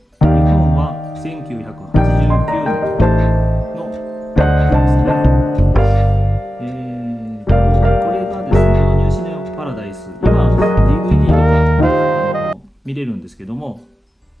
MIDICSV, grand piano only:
0, 0, Header, 1, 2, 480
1, 0, Start_track
1, 0, Key_signature, -3, "major"
1, 0, Tempo, 691244
1, 156, Time_signature, 4, 2, 24, 8
1, 8700, End_track
2, 0, Start_track
2, 0, Title_t, "Grand piano"
2, 0, Program_c, 0, 0
2, 147, Note_on_c, 0, 51, 74
2, 153, Note_on_c, 0, 63, 63
2, 162, Note_on_c, 0, 67, 66
2, 167, Note_on_c, 0, 74, 65
2, 171, Note_on_c, 0, 77, 72
2, 304, Control_c, 0, 64, 127
2, 769, Note_off_c, 0, 51, 0
2, 772, Note_off_c, 0, 63, 0
2, 776, Note_off_c, 0, 67, 0
2, 779, Note_off_c, 0, 74, 0
2, 781, Note_off_c, 0, 77, 0
2, 1348, Note_on_c, 0, 51, 69
2, 1353, Note_on_c, 0, 63, 64
2, 1360, Note_on_c, 0, 67, 60
2, 1365, Note_on_c, 0, 74, 63
2, 1373, Note_on_c, 0, 79, 74
2, 1506, Note_off_c, 0, 51, 0
2, 1509, Note_off_c, 0, 63, 0
2, 1512, Note_off_c, 0, 67, 0
2, 1514, Note_off_c, 0, 74, 0
2, 1518, Note_off_c, 0, 79, 0
2, 1599, Note_on_c, 0, 84, 56
2, 1603, Note_on_c, 0, 75, 44
2, 1711, Note_off_c, 0, 84, 0
2, 1713, Note_off_c, 0, 75, 0
2, 1722, Note_on_c, 0, 82, 63
2, 1728, Note_on_c, 0, 74, 55
2, 1832, Note_off_c, 0, 82, 0
2, 1835, Note_off_c, 0, 74, 0
2, 1848, Note_on_c, 0, 79, 66
2, 1853, Note_on_c, 0, 70, 54
2, 1956, Note_off_c, 0, 79, 0
2, 1958, Note_off_c, 0, 70, 0
2, 1961, Note_on_c, 0, 75, 56
2, 1967, Note_on_c, 0, 67, 45
2, 2072, Note_on_c, 0, 57, 68
2, 2076, Note_off_c, 0, 67, 0
2, 2079, Note_on_c, 0, 63, 65
2, 2082, Control_c, 0, 64, 0
2, 2087, Note_on_c, 0, 67, 65
2, 2094, Note_on_c, 0, 72, 70
2, 2098, Note_on_c, 0, 81, 78
2, 2186, Note_off_c, 0, 75, 0
2, 2194, Control_c, 0, 64, 127
2, 2691, Note_off_c, 0, 57, 0
2, 2694, Note_off_c, 0, 63, 0
2, 2698, Note_off_c, 0, 67, 0
2, 2702, Note_off_c, 0, 72, 0
2, 2704, Note_off_c, 0, 81, 0
2, 3028, Note_on_c, 0, 50, 72
2, 3033, Note_on_c, 0, 62, 69
2, 3043, Control_c, 0, 64, 0
2, 3044, Note_on_c, 0, 72, 69
2, 3050, Note_on_c, 0, 75, 68
2, 3058, Note_on_c, 0, 78, 80
2, 3155, Control_c, 0, 64, 127
2, 3223, Note_off_c, 0, 50, 0
2, 3225, Note_off_c, 0, 62, 0
2, 3231, Note_off_c, 0, 72, 0
2, 3234, Note_off_c, 0, 75, 0
2, 3238, Note_off_c, 0, 78, 0
2, 3261, Note_on_c, 0, 50, 70
2, 3272, Note_on_c, 0, 62, 59
2, 3280, Note_on_c, 0, 72, 60
2, 3283, Note_on_c, 0, 75, 61
2, 3293, Note_on_c, 0, 81, 79
2, 3422, Note_off_c, 0, 50, 0
2, 3427, Note_off_c, 0, 62, 0
2, 3431, Note_off_c, 0, 72, 0
2, 3433, Note_off_c, 0, 75, 0
2, 3438, Note_off_c, 0, 81, 0
2, 3507, Note_on_c, 0, 50, 67
2, 3511, Note_on_c, 0, 62, 63
2, 3522, Note_on_c, 0, 72, 64
2, 3529, Note_on_c, 0, 75, 65
2, 3536, Note_on_c, 0, 81, 74
2, 3819, Note_off_c, 0, 50, 0
2, 3821, Note_off_c, 0, 62, 0
2, 3827, Note_off_c, 0, 72, 0
2, 3830, Note_off_c, 0, 75, 0
2, 3834, Note_off_c, 0, 81, 0
2, 3987, Note_on_c, 0, 55, 67
2, 3993, Note_on_c, 0, 67, 64
2, 4000, Note_on_c, 0, 70, 65
2, 4002, Control_c, 0, 64, 0
2, 4010, Note_on_c, 0, 74, 68
2, 4016, Note_on_c, 0, 77, 82
2, 4116, Control_c, 0, 64, 127
2, 4608, Note_off_c, 0, 55, 0
2, 4611, Note_off_c, 0, 67, 0
2, 4615, Note_off_c, 0, 70, 0
2, 4620, Note_off_c, 0, 74, 0
2, 4622, Note_off_c, 0, 77, 0
2, 5187, Note_on_c, 0, 55, 69
2, 5198, Note_on_c, 0, 67, 65
2, 5204, Note_on_c, 0, 70, 63
2, 5211, Note_on_c, 0, 74, 63
2, 5220, Note_on_c, 0, 77, 76
2, 5344, Note_off_c, 0, 55, 0
2, 5350, Note_off_c, 0, 67, 0
2, 5353, Note_off_c, 0, 70, 0
2, 5357, Note_off_c, 0, 74, 0
2, 5361, Note_off_c, 0, 77, 0
2, 5425, Note_on_c, 0, 55, 73
2, 5434, Note_on_c, 0, 67, 68
2, 5437, Note_on_c, 0, 70, 64
2, 5445, Note_on_c, 0, 74, 65
2, 5451, Note_on_c, 0, 77, 78
2, 5738, Note_off_c, 0, 55, 0
2, 5743, Note_off_c, 0, 67, 0
2, 5744, Note_off_c, 0, 70, 0
2, 5748, Note_off_c, 0, 74, 0
2, 5751, Note_off_c, 0, 77, 0
2, 5909, Note_on_c, 0, 54, 70
2, 5917, Note_on_c, 0, 66, 67
2, 5919, Note_on_c, 0, 68, 67
2, 5922, Control_c, 0, 64, 0
2, 5931, Note_on_c, 0, 70, 64
2, 5936, Note_on_c, 0, 76, 76
2, 6052, Control_c, 0, 64, 127
2, 6529, Note_off_c, 0, 54, 0
2, 6533, Note_off_c, 0, 66, 0
2, 6534, Note_off_c, 0, 68, 0
2, 6540, Note_off_c, 0, 70, 0
2, 6543, Note_off_c, 0, 76, 0
2, 7101, Note_on_c, 0, 54, 68
2, 7108, Note_on_c, 0, 66, 59
2, 7117, Note_on_c, 0, 68, 62
2, 7123, Note_on_c, 0, 70, 62
2, 7128, Note_on_c, 0, 75, 72
2, 7262, Note_off_c, 0, 54, 0
2, 7265, Note_off_c, 0, 66, 0
2, 7270, Note_off_c, 0, 68, 0
2, 7273, Note_off_c, 0, 70, 0
2, 7275, Note_off_c, 0, 75, 0
2, 7347, Note_on_c, 0, 54, 75
2, 7349, Note_on_c, 0, 66, 61
2, 7358, Note_on_c, 0, 68, 64
2, 7363, Note_on_c, 0, 70, 64
2, 7372, Note_on_c, 0, 75, 79
2, 7659, Note_off_c, 0, 54, 0
2, 7660, Note_off_c, 0, 66, 0
2, 7665, Note_off_c, 0, 68, 0
2, 7668, Note_off_c, 0, 70, 0
2, 7672, Note_off_c, 0, 75, 0
2, 7828, Note_on_c, 0, 51, 59
2, 7837, Note_on_c, 0, 63, 50
2, 7842, Note_on_c, 0, 67, 57
2, 7843, Control_c, 0, 64, 0
2, 7849, Note_on_c, 0, 74, 56
2, 7856, Note_on_c, 0, 77, 67
2, 7984, Control_c, 0, 64, 127
2, 8062, Note_off_c, 0, 51, 0
2, 8067, Note_off_c, 0, 63, 0
2, 8070, Note_off_c, 0, 67, 0
2, 8073, Note_off_c, 0, 74, 0
2, 8076, Note_off_c, 0, 77, 0
2, 8184, Note_on_c, 0, 51, 68
2, 8192, Note_on_c, 0, 63, 59
2, 8197, Note_on_c, 0, 65, 47
2, 8204, Note_on_c, 0, 75, 59
2, 8212, Note_on_c, 0, 77, 71
2, 8241, Note_off_c, 0, 65, 0
2, 8243, Note_on_c, 0, 67, 57
2, 8700, Note_off_c, 0, 51, 0
2, 8700, Note_off_c, 0, 63, 0
2, 8700, Note_off_c, 0, 67, 0
2, 8700, Note_off_c, 0, 75, 0
2, 8700, Note_off_c, 0, 77, 0
2, 8700, End_track
0, 0, End_of_file